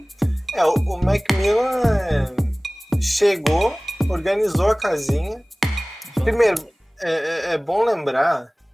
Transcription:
0.10 shaker
0.22 kick, shaker
0.37 shaker
0.49 claves
0.64 shaker
0.76 kick, shaker
0.91 shaker
1.02 fingered electric bass B1
1.18 shaker
1.29 finger snap, kick, shaker
1.44 claves, shaker
1.72 shaker
1.84 fingered electric bass A1, kick, shaker
1.99 shaker
2.11 fingered electric bass B1
2.26 shaker
2.38 kick, shaker
2.53 shaker
2.65 claves
2.80 shaker
2.92 kick, shaker
3.08 shaker
3.35 shaker
3.47 finger snap, kick, shaker
3.61 claves, shaker
3.88 claves, shaker
4.01 kick, shaker
4.16 shaker
4.43 shaker
4.55 kick, shaker
4.71 shaker
4.82 claves
4.98 shaker
5.09 kick, shaker
5.25 shaker
5.51 shaker
5.63 finger snap, kick, shaker
5.77 claves, shaker
6.05 shaker
6.17 kick, shaker
6.32 shaker
6.59 shaker

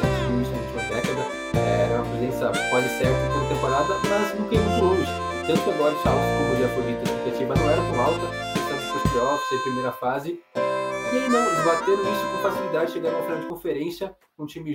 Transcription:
0.01 fingered electric bass C2, steel-string acoustic guitar C3 G3 C4 E4 G4, grand piano E4 G4 C5, harmonica G4, kick, ride
0.52 steel-string acoustic guitar G3 C4 E4 G4, ride
0.78 steel-string acoustic guitar C4 E4 G4, harmonica G5
0.91 harmonica D5
1.03 steel-string acoustic guitar G3 C4 E4 G4, snare, ride
1.16 harmonica A4
1.29 steel-string acoustic guitar E4 G4, harmonica D5
1.33 steel-string acoustic guitar C4
1.54 fingered electric bass A#1, steel-string acoustic guitar A#2 D3 F3 A#3 D4 A#4, grand piano F4 A#4 D5, harmonica D5, kick, ride
2.03 steel-string acoustic guitar F3 A#3 D4 A#4, ride
2.29 steel-string acoustic guitar F3 A#3 D4 A#4
2.53 steel-string acoustic guitar F3 A#3 D4 A#4, harmonica G5, snare, ride
2.79 steel-string acoustic guitar F3 A#3 D4 A#4, ride
3.03 fingered electric bass C2, steel-string acoustic guitar C3 G3 C4 E4 G4, grand piano E4 G4 C5, harmonica D5, kick, ride
3.29 harmonica C5
3.42 harmonica A4
3.54 steel-string acoustic guitar G3 C4 E4, ride
3.59 steel-string acoustic guitar G4
3.68 harmonica C5
3.81 steel-string acoustic guitar C4 E4 G4
4.04 steel-string acoustic guitar G3 C4 E4, harmonica E4, snare, ride
4.08 steel-string acoustic guitar G4
4.30 grand piano E4 G4 C5
4.54 fingered electric bass F2, steel-string acoustic guitar F3 C4 F4, grand piano F4 A4 C5, harmonica D5, kick, ride
4.58 steel-string acoustic guitar A4
4.68 harmonica F5
4.81 harmonica C5
4.94 harmonica D5
5.05 steel-string acoustic guitar F3 C4 F4, harmonica F5, ride
5.09 steel-string acoustic guitar A4
5.19 harmonica C5
5.31 steel-string acoustic guitar C4 F4 A4, harmonica D5
5.43 harmonica F5
5.55 steel-string acoustic guitar F3 C4 F4 A4, harmonica C5, snare, ride
5.69 harmonica D5
5.80 harmonica F5, ride
5.94 harmonica C5
6.04 fingered electric bass A#1, steel-string acoustic guitar A#2 D3 F3 A#3 D4, grand piano F4 A#4 D5, harmonica D5, kick, ride
6.08 steel-string acoustic guitar A#4
6.56 steel-string acoustic guitar F3 A#3 D4 A#4, ride
6.80 steel-string acoustic guitar F3 A#3 D4 A#4
7.05 steel-string acoustic guitar F3 A#3 D4 A#4, grand piano A#5, snare, ride
7.31 steel-string acoustic guitar F3 A#3 D4 A#4
7.54 fingered electric bass A1, steel-string acoustic guitar A3 C4 F4 A4, grand piano F4 A4 C5, harmonica D5, kick, ride
7.67 harmonica F5
7.79 harmonica C5
7.93 harmonica D5
8.04 steel-string acoustic guitar A3 C4 F4 A4, harmonica F5, ride
8.19 harmonica C5
8.31 harmonica D5
8.43 harmonica F5
8.55 steel-string acoustic guitar A3 C4 F4 A4, harmonica C5, snare, ride
8.67 harmonica D5
8.79 harmonica F5, ride
8.92 harmonica C5
9.05 harmonica C5, kick, crash
10.55 steel-string acoustic guitar C3 G3 C4 E4 C5, harmonica C5
10.92 harmonica D5
11.04 steel-string acoustic guitar G3 C4 E4 C5
11.29 steel-string acoustic guitar E4 C5, harmonica E5
11.34 steel-string acoustic guitar C4
11.55 steel-string acoustic guitar G3 C4 E4 C5
11.78 steel-string acoustic guitar C4 E4 C5, harmonica C5
12.03 steel-string acoustic guitar C3 G3 C4 E4 C5
12.48 harmonica A#4
12.54 steel-string acoustic guitar G3 C4 E4 C5
12.80 steel-string acoustic guitar C4 E4 C5
13.05 steel-string acoustic guitar G3 C4 E4 C5
13.30 steel-string acoustic guitar C4 E4 C5

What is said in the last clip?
A gente viu isso na última década. É, era uma presença quase certa em toda a temporada, mas nunca ia muito longe. Tanto que agora os Hawks, como já foi dito, a expectativa não era tão alta, estavam para os playoffs, aí primeira fase. E aí não, eles bateram isso com facilidade, chegaram na final de conferência, um time